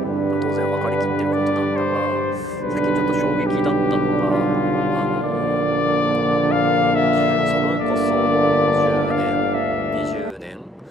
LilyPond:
<<
  \new Staff \with { instrumentName = "Cornet" } { \time 3/4 \key g \mixolydian \tempo 4 = 70 b'4. d''8 c''8 r8 | b'4 g'4 f'4 | \key bes \lydian d''4. f''8 e''4 | d''4. f''8 e''8 r8 | }
  \new Staff \with { instrumentName = "French horn section" } { \time 3/4 \key g \mixolydian d'2. | d'4 d'2 | \key bes \lydian d'2. | d'2. | }
  \new Staff \with { instrumentName = "Euphonium" } { \clef bass \time 3/4 \key g \mixolydian g2~ g8 r8 | g4 g2 | \key bes \lydian bes2. | bes4. r8 a4 | }
  \new Staff \with { instrumentName = "Trombone" } { \clef bass \time 3/4 \key g \mixolydian d2~ d8 r8 | d4 d2 | \key bes \lydian d2. | d2~ d8 r8 | }
  \new Staff \with { instrumentName = "Tuba" } { \clef bass \time 3/4 \key g \mixolydian g,2~ g,8 r8 | b,,2. | \key bes \lydian bes,,2. | g,,2~ g,,8 r8 | }
>>